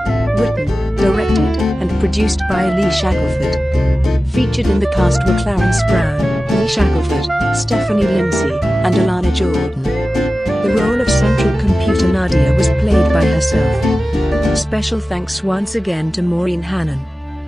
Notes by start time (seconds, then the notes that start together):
Already playing: F5
0.05 A1 D3 F3 C4 D4 A4
0.09 E5
0.27 D5
0.37 D3 F3 C4 D4 A4
0.57 C5
0.67 A1 D#3 G3 C4 G4 A4
0.71 A4
0.97 D#3 G3 C4 G4 A4
1.14 F#4
1.28 D2 D3 A3 C4 F#4 A4
1.39 D#4
1.44 E4
1.58 D3 A3 C4 F#4 A4
1.89 G1 D3 F3 A#3 D4 G4
2.20 D3 F3 A#3 D4 G4
2.40 G5
2.50 D2 D3 F3 A#3 D4 G4 F5
2.68 E5
2.82 D3 F3 A#3 D4 G4
3.00 D5
3.10 F1 F3 C4 D#4 A4 C5
3.42 F3 C4 D#4 A4
3.72 C2 F3 C4 D#4 A4
4.04 F3 C4 D#4 A4
4.33 A#1 D3 F3 A3 A#3 D4 F4 A4 A#4
4.63 D2 D3 F3 A3 A#3 D4 F4 A4 A#4
4.84 D5
4.95 C2 D3 F3 A3 A#3 D4 F4 A4 A#4
5.15 F5
5.25 A#1 D3 F3 A3 A#3 D4 F4 A4 A#4
5.56 A1 C#3 E3 G3 A3 C#4 E4 G4 A4
5.61 G5
5.79 E5
5.88 C#3 E3 G3 A3 C#4 E4 G4 A4
6.03 C#5
6.10 D5
6.18 E1 C#3 E3 G3 A3 C#4 E4 G4 A4
6.23 C#5
6.47 C#3 E3 G3 A3 C#4 E4 G4 A4
6.79 D2 D3 F3 C4 D4 G4 A4
6.98 F4
7.09 D3 F3 C4 D4 A4
7.30 F5
7.39 A1 D3 F3 C4 D4 A4
7.71 D3 F3 C4 D4 A4 E5
7.89 D5
8.00 E2 E3 G3 A#3 D4 E4 G4 A#4 C5
8.20 A#4
8.32 E3 G3 A#3 D4 E4 G4 A#4
8.50 D5
8.62 A1 C#3 E3 G3 A3 C#4 E4 G4 A4 E5
8.92 C#3 E3 G3 A3 C#4 E4 G4 A4
9.23 D2 D3 F3 C4 D4 A4
9.41 C4 D4 A4
9.54 D3 F3 C4 D4 A4
9.84 A1 D3 F3 C4 D4 A4
9.88 C5
10.14 D3 F3 C4 D4 A4
10.45 G1 D3 F3 A#3 D4 G4 D5
10.64 A#3 D4 G4
10.68 C5
10.77 D3 F3 A#3 D4 G4 A#4
11.06 C2 C3 G3 A#3 E4 G4 D5
11.23 C5
11.38 C3 G3 A#3 E4 G4
11.54 A4
11.67 F2 F3 C4 E4 A4
11.86 C4 E4 A4
11.98 F3 C4 E4 A4
12.28 C2 F3 C4 E4 A4 C5
12.59 F3 C4 E4 A4
12.90 D2 D3 A3 C4 F#4 A4 D5
13.07 C4 F#4 A4 D5
13.20 D3 A3 C4 F#4 A4 C5
13.50 A1 D3 A3 C4 F#4 A4
13.73 G4
13.80 D3 A3 C4 F#4 A4
13.84 A4
13.99 A#4
14.13 G1 D3 F3 A#3 D4 G4
14.31 A#3 D4 G4 D5
14.44 D3 F3 A#3 D4 G4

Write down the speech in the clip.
Written, directed, and produced by Lee Shackelford. Featured in the cast were Clarence Brown, Lee Shackelford, Stephanie Lindsay, and Alana Jordan. The role of Central Computer Nadia was played by herself. Special thanks once again to Maureen Hannon.